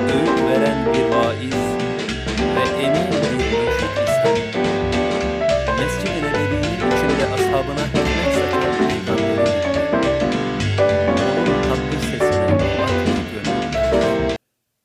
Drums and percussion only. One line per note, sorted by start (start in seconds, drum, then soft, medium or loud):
0.09 ride medium
0.25 snare soft
0.25 ride soft
0.37 hi-hat pedal soft
0.37 ride medium
0.55 ride soft
0.66 ride medium
0.94 hi-hat pedal medium
0.94 ride medium
1.12 ride soft
1.23 ride medium
1.51 hi-hat pedal medium
1.51 ride medium
1.79 ride medium
1.98 snare soft
2.09 hi-hat pedal medium
2.09 ride medium
2.26 snare medium
2.37 ride medium
2.65 hi-hat pedal medium
2.65 ride medium
2.93 snare soft
3.10 snare medium
3.22 snare medium
3.22 hi-hat pedal medium
3.39 kick medium
3.39 crash medium
3.67 kick medium
3.78 hi-hat pedal medium
3.78 ride medium
3.96 ride medium
4.07 ride medium
4.24 snare medium
4.35 hi-hat pedal medium
4.35 ride medium
4.53 ride soft
4.64 snare soft
4.64 ride medium
4.81 kick medium
4.92 hi-hat pedal medium
4.92 ride medium
5.10 snare soft
5.20 ride medium
5.49 hi-hat pedal medium
5.49 ride medium
5.67 ride soft
5.78 ride medium
6.06 hi-hat pedal medium
6.06 ride medium
6.34 ride medium
6.52 kick medium
6.63 hi-hat pedal medium
6.63 ride medium
6.80 ride soft
6.91 ride medium
7.08 snare medium
7.19 hi-hat pedal medium
7.19 ride medium
7.37 snare soft
7.37 ride medium
7.77 snare medium
7.77 hi-hat pedal medium
7.94 snare medium
8.05 kick medium
8.05 snare soft
8.05 crash medium
8.22 kick medium
8.33 hi-hat pedal medium
8.33 ride medium
8.51 ride soft
8.61 ride medium
8.71 snare soft
8.80 snare soft
8.89 hi-hat pedal medium
8.89 ride medium
9.07 ride medium
9.18 ride medium
9.46 hi-hat pedal medium
9.46 ride medium
9.62 ride soft
9.74 ride medium
10.02 hi-hat pedal medium
10.02 ride medium
10.20 ride medium
10.32 ride medium
10.60 hi-hat pedal medium
10.60 ride medium
10.78 ride medium
10.89 ride medium
11.17 hi-hat pedal medium
11.17 ride medium
11.46 ride medium
11.63 kick medium
11.63 ride medium
11.74 hi-hat pedal medium
11.92 ride medium
12.02 ride medium
12.31 hi-hat pedal medium
12.48 floor tom medium
12.59 kick medium
12.59 crash medium
12.87 hi-hat pedal medium
12.87 ride medium
13.05 snare medium
13.16 ride medium
13.44 hi-hat pedal medium
13.44 ride medium
13.62 ride soft
13.72 ride medium
13.82 snare soft
13.92 snare soft
14.01 snare soft
14.01 hi-hat pedal medium
14.01 ride medium
14.18 kick medium
14.29 ride medium